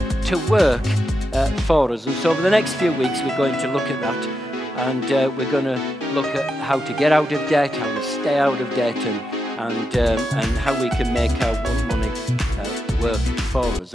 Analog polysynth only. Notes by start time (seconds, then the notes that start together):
Already playing: G#3 C4 F#4
0.84 G#3 C4 F#4
0.96 G#3 C4 F#4
1.45 G#3 C4 G#4
2.07 B3 C#4 E4 G#4
2.56 B3 C#4 E4 G#4
2.81 B3 C#4 E4 G#4
3.05 B3 C#4 E4 G#4
3.42 B3 C#4 E4 B4
3.79 B3 C#4 E4 G#4
4.03 B3 E4 F#4 A4
4.53 B3 E4 F#4 G#4
4.77 B3 E4 F#4 A4
5.02 B3 E4 F#4 A4
5.39 B3 E4 F#4 A4
5.76 B3 E4 F#4 A4
6.00 C#4 D#4 G4 A#4
6.50 C#4 D#4 G4 A#4
6.74 C#4 D#4 G4 A#4
6.99 C#4 D#4 G4 A#4
7.36 C#4 D#4 G4 A#4
7.73 C4 D#4 F#4 G#4
8.46 C4 D#4 F#4 G#4
8.71 C4 D#4 F#4 G#4
8.95 C4 D#4 F#4 G#4
9.32 C4 D#4 F#4 G#4
9.69 C4 D#4 F#4 G#4
9.94 B3 C#4 E4 G#4
10.43 B3 C#4 E4 G#4
10.67 B3 C#4 E4 G#4
10.92 B3 C#4 E4 G#4
11.29 B3 C#4 E4 G#4
11.66 B3 C#4 E4 G#4
11.90 B3 E4 F#4 A4
12.40 B3 E4 F#4 A4
12.64 B3 E4 F#4 A4
12.89 B3 E4 F#4 A4
13.26 B3 E4 F#4 A4
13.62 B3 E4 F#4 G#4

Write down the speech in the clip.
to work uh, for us. And so, over the next few weeks, we're going to look at that. And uh, we're going to look at how to get out of debt, how to stay out of debt, and, and, um, and how we can make our money uh, work for us.